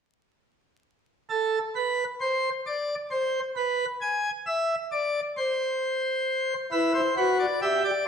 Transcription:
1.30 A4
1.76 B4
2.21 C5
2.67 D5
3.11 C5
3.57 B4
4.01 G#5
4.47 E5
4.92 D5
5.38 C5
6.72 E4 B4
6.94 C5
7.17 F#4 B4
7.40 D5
7.62 G4 E5
7.85 D5

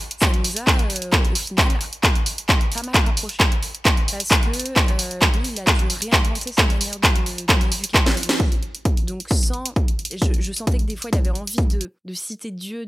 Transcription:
0.11 closed hi-hat
0.22 kick, clap, closed hi-hat
0.34 closed hi-hat
0.44 open hi-hat
0.56 closed hi-hat
0.67 kick, clap, closed hi-hat
0.79 closed hi-hat
0.90 open hi-hat
0.96 closed hi-hat
1.02 closed hi-hat
1.13 kick, clap, closed hi-hat
1.25 closed hi-hat
1.35 open hi-hat
1.47 closed hi-hat
1.58 kick, clap, closed hi-hat
1.70 closed hi-hat
1.81 open hi-hat
1.93 closed hi-hat
2.03 kick, clap, closed hi-hat
2.15 closed hi-hat
2.26 open hi-hat
2.38 closed hi-hat
2.49 kick, clap, closed hi-hat
2.61 closed hi-hat
2.72 open hi-hat
2.78 closed hi-hat
2.84 closed hi-hat
2.94 kick, clap, closed hi-hat
3.06 closed hi-hat
3.17 open hi-hat
3.29 closed hi-hat
3.40 kick, clap, closed hi-hat
3.52 closed hi-hat
3.63 open hi-hat
3.75 closed hi-hat
3.85 kick, clap, closed hi-hat
3.97 closed hi-hat
4.08 open hi-hat
4.20 closed hi-hat
4.31 kick, clap, closed hi-hat
4.43 closed hi-hat
4.54 open hi-hat
4.60 closed hi-hat
4.66 closed hi-hat
4.76 kick, clap, closed hi-hat
4.88 closed hi-hat
4.99 open hi-hat
5.11 closed hi-hat
5.22 kick, clap, closed hi-hat
5.34 closed hi-hat
5.44 open hi-hat
5.56 closed hi-hat
5.67 kick, clap, closed hi-hat
5.79 closed hi-hat
5.90 open hi-hat
6.02 closed hi-hat
6.13 kick, clap, closed hi-hat
6.25 closed hi-hat
6.35 open hi-hat
6.41 closed hi-hat
6.47 closed hi-hat
6.58 kick, clap, closed hi-hat
6.70 closed hi-hat
6.81 open hi-hat
6.93 closed hi-hat
7.04 kick, clap, closed hi-hat
7.16 closed hi-hat
7.26 open hi-hat
7.38 closed hi-hat
7.49 kick, clap, closed hi-hat
7.61 closed hi-hat
7.72 open hi-hat
7.84 closed hi-hat
7.94 kick, clap, closed hi-hat
8.06 snare, closed hi-hat
8.17 open hi-hat
8.23 closed hi-hat
8.29 snare, closed hi-hat
8.40 kick, closed hi-hat
8.52 closed hi-hat
8.63 closed hi-hat
8.75 closed hi-hat
8.85 kick, closed hi-hat
8.97 closed hi-hat
9.08 closed hi-hat
9.20 closed hi-hat
9.31 kick, closed hi-hat
9.43 closed hi-hat
9.54 closed hi-hat
9.66 closed hi-hat
9.76 kick, closed hi-hat
9.88 closed hi-hat
9.99 closed hi-hat
10.05 closed hi-hat
10.11 closed hi-hat
10.22 kick, closed hi-hat
10.34 closed hi-hat
10.45 closed hi-hat
10.56 closed hi-hat
10.67 kick, closed hi-hat
10.79 closed hi-hat
10.90 closed hi-hat
11.02 closed hi-hat
11.13 kick, closed hi-hat
11.25 closed hi-hat
11.35 closed hi-hat
11.47 closed hi-hat
11.58 kick, closed hi-hat
11.70 closed hi-hat
11.81 closed hi-hat

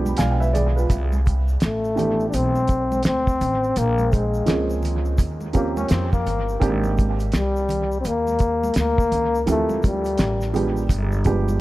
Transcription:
Already playing: B1 F3 G#3 B3 D4 G4 G5
0.06 high conga, shaker
0.17 B1 D5 F5 G#5, snare, closed hi-hat, shaker
0.40 B4 E5, shaker
0.53 G#4 D5, closed hi-hat, high conga, low conga, shaker
0.76 F4 B4, shaker
0.90 C2, kick, closed hi-hat, shaker
1.12 high conga, shaker
1.26 kick, closed hi-hat, high conga, shaker
1.48 shaker
1.60 A1 A3, snare, closed hi-hat, shaker
1.84 shaker
1.95 E3 A3 B3 D4 G4, closed hi-hat, low conga, shaker
2.20 shaker
2.29 D4, shaker
2.34 B1 C4, closed hi-hat
2.55 high conga, shaker
2.67 kick, closed hi-hat, shaker
2.92 high conga, shaker
3.03 D2 C4, snare, closed hi-hat, shaker
3.27 kick, shaker
3.41 A1, closed hi-hat, low conga, shaker
3.64 shaker
3.76 A#1 A#3, closed hi-hat, shaker
3.98 high conga, shaker
4.12 G#3, kick, closed hi-hat, high conga, shaker
4.34 shaker
4.46 C#2 F3 A#3 C4 C#4 G#4, snare, closed hi-hat, shaker
4.70 shaker
4.83 closed hi-hat, low conga, shaker
5.05 shaker
5.18 D#2, kick, closed hi-hat, shaker
5.41 high conga, shaker
5.53 F3 A#3 C4 C#4 G4, kick, closed hi-hat, shaker
5.77 C#4, high conga, shaker
5.88 F2 C4, snare, closed hi-hat, shaker
6.13 A#3, kick, shaker
6.26 G1, closed hi-hat, low conga, shaker
6.49 shaker
6.60 G#1 D#3 A#3 C4 D4 G4, kick, closed hi-hat, shaker
6.84 high conga, shaker
6.97 kick, closed hi-hat, high conga, shaker
7.20 closed hi-hat, shaker
7.32 C2 G3, snare, closed hi-hat, shaker
7.56 shaker
7.69 closed hi-hat, low conga, shaker
7.92 shaker
8.00 C4
8.04 D#2 A#3, closed hi-hat, shaker
8.27 high conga, shaker
8.39 kick, closed hi-hat, shaker
8.64 high conga, shaker
8.74 D2 A#3, snare, closed hi-hat, shaker
8.98 kick, shaker
9.12 C#2, closed hi-hat, low conga, shaker
9.35 shaker
9.46 D2 E3 A3 C4 E4 G4, closed hi-hat, shaker
9.52 F3
9.69 high conga, shaker
9.83 G3, kick, closed hi-hat, high conga, shaker
10.05 closed hi-hat, shaker
10.18 A1, snare, closed hi-hat, shaker
10.41 snare, shaker
10.53 F3 G#3 B3 D4 G4, closed hi-hat, low conga, shaker
10.77 shaker
10.89 G1, kick, closed hi-hat, shaker
11.12 high conga, shaker
11.24 F3 G#3 B3 D4 G4, kick, closed hi-hat, shaker
11.48 high conga, shaker

